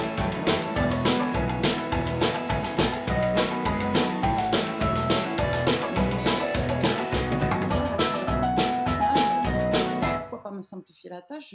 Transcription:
Already playing: A2 E3 A4
0.03 C#4 E4 C#5 E5 A5, muted upright bass stroke, ride
0.17 G1 E2 A2 F#3 C#5 E5 G5, kick, snare, ride
0.32 C#5 E5 B5, muted upright bass stroke, ride
0.46 F#1 A2 E3 G3 C#4 E4 C#5 E5 A5, snare, ride
0.61 C#4 E4 C#5 E5 A5, ride
0.76 E1 E2 B2 B4 D5 E5 G#5, kick, ride
0.91 B4 C#5 E5 B5, ride
1.04 E2 B2 D3 G#3 B3 E4 B4 F#5, snare, ride
1.19 B4 C#5 E5 G#5, muted upright bass stroke, ride
1.34 B1 E2 B2 C#3 B4 E5 G#5, kick, ride
1.48 B4 E5 G#5, ride
1.62 E2 B2 D3 G#3 B3 E4 B4 E5 G#5, snare, ride
1.77 B3 E4 B4 E5 B5, muted upright bass stroke, ride
1.91 E1 E2 B2 B4 E5 G#5, kick, ride
2.05 B4 E5 B5, ride
2.19 E2 B2 D3 G#3 B3 E4 B4 E5 G#5, snare, ride
2.34 B3 E4 B4 E5 G#5, ride
2.48 G#1 E2 G#2 C#3 B4 E5 G#5, kick, ride
2.62 B4 E5 G#5, muted upright bass stroke, snare, ride
2.77 A1 E2 A2 B2 B4 E5 F#5 G#5, kick, snare, ride
2.92 B4 E5 G#5, muted upright bass stroke, ride
3.06 B1 B2 F#3 B4 D#5 F#5, kick, ride
3.22 B4 D#5 F#5, ride
3.34 B2 D#3 F#3 A3 B3 F#4 B4 D#5 F#5, snare, ride
3.39 B4
3.50 B3 F#4 B4 D#5 G#5, muted upright bass stroke, ride
3.65 F#1 F#2 B2 G#3 B4 D#5 G#5, kick, ride
3.79 B4 D#5 F#5, ride
3.93 B2 D#3 F#3 A3 B3 F#4 B4 D#5 A5, snare, ride
4.07 B3 F#4 B4 D#5 A5, muted upright bass stroke, ride
4.22 A1 A2 E3 C#5 E5 G5 A5, kick, ride
4.36 C#5 E5 F#5 A5, snare, ride
4.51 A2 E3 G3 C#4 E4 C#5 E5 A5, snare, ride
4.65 C#4 E4 C#5 E5 G5, muted upright bass stroke, ride
4.79 E1 E2 A2 F#3 C#5 E5 B5, kick, ride
4.95 C#5 E5 A5, snare, ride
5.09 A2 E3 G3 C#4 E4 C#5 E5 A5, snare, ride
5.23 C#4 E4 C#5 E5 F#5, ride
5.37 E1 E2 B2 B4 D5 E5 G#5, kick, ride
5.52 B4 E5 G#5, snare, ride
5.66 E2 B2 D3 G#3 B3 E4 B4 E5 G#5, snare, ride
5.80 B3 E4 B4 C#5 E5 G#5, muted upright bass stroke, ride
5.95 B1 E2 B2 C#3 B4 E5 G#5, kick, snare, ride
6.09 B4 F#5, ride
6.24 E2 B2 D3 G#3 B3 E4 B4 E5 G#5, snare, ride
6.39 B3 E4 B4 D5 E5 G#5, ride
6.54 E1 E2 B2 B4 C#5 E5 F#5, kick, snare, ride
6.68 B4 C#5 E5 G#5, ride
6.82 E2 B2 D3 G#3 B3 E4 B4 E5 G#5, snare, ride
6.97 B3 E4 F#4 B4 E5 G#5, ride
7.10 B1 B2 F#3 B4 D#5 F#5, kick, snare
7.24 B4 D#5 F#5
7.32 high tom
7.39 B2 D#3 F#3 A3 B3 F#4 B4 D#5 F#5, kick, mid tom
7.51 F#4 B4 D#5 G#5, mid tom
7.56 B3, muted upright bass stroke
7.62 floor tom
7.69 E2 B2 B4 D5 E5 G#5, kick, snare, closed hi-hat
7.84 B4 E5 G#5, closed hi-hat
7.98 E2 B2 D3 G#3 B3 E4 B4 E5 B5, snare, closed hi-hat
8.12 B3 E4 B4 D5 E5 G#5, muted upright bass stroke, snare, closed hi-hat
8.27 B1 E2 B2 C#3 B4 E5 G#5, kick, closed hi-hat
8.42 B4 E5 F#5, closed hi-hat
8.56 E2 B2 D3 G#3 B3 E4 B4 E5 G#5, snare, closed hi-hat
8.71 B3 E4 B4 E5 F#5, muted upright bass stroke, closed hi-hat
8.85 E2 B2 B4 E5 G#5, kick, snare, closed hi-hat
8.99 B4 E5 G#5 B5, closed hi-hat
9.13 E2 B2 D3 G#3 B3 E4 B4 E5 G#5, snare, closed hi-hat
9.29 B3 E4 B4 E5 B5, muted upright bass stroke, closed hi-hat
9.43 B1 B2 F#3 B4 D#5 F#5, kick, closed hi-hat
9.47 D#5
9.58 B4 D#5 F#5, closed hi-hat
9.71 B2 D#3 F#3 A3 B3 F#4 B4 D#5 F#5, snare, closed hi-hat
9.87 B4 D#5 F#5, closed hi-hat
10.01 E2 B2 D3 E3 G#3 B3 D4 E4 G#4 B4 E5 G#5, kick, crash

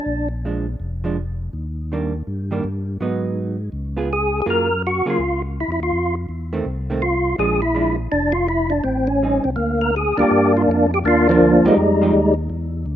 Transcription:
Already playing: D4
0.06 A#1
0.45 F3 G#3 D4
0.80 F1
1.04 F3 G#3 D4
1.53 D#2
1.92 D#3 G3 A#3 D4
2.27 G2
2.51 D#3 G3 A#3 D4
2.64 G2
3.00 G#2 F#3 B3 D#4
3.72 C#2
3.97 B3 F4 G#4
4.13 G#4
4.42 G#4
4.46 F#2 F#3 A#3 F4 G#4
4.50 A#4
4.87 F#4
5.05 C#3 F#3 A#3 F4 G#4
5.10 F4
5.19 C#2
5.61 E4
5.68 F2 E4
5.80 D#2 F4
5.92 F2
6.29 E2
6.53 D#3 A3 C4
6.66 C2
6.90 D#3 A3 C4
7.02 F4
7.38 A#1 F3 G#3 D4 G#4
7.62 E4
7.75 F3 G#3 D4
8.12 F1 D4
8.32 F4
8.48 E4
8.70 D4
8.84 A1 C4
9.07 C#4
9.23 G3 C4 D#4
9.44 C2 C4
9.56 D2 A#3
9.81 A#4
9.96 G#4
10.17 D2 G3 A#3 D4 F4 G4 A#4
10.31 G2
10.57 F4
10.68 F2 D4
10.94 G4
11.04 D#2 A#3 D4 F4
11.29 F3 A#3 D4
11.40 D2
11.63 D2 F3 G3 G#3 D#4 G4
11.68 D#4
11.77 F2
12.01 F3 G#3 D#4 G4
12.13 D#2
12.50 E2
12.86 D2

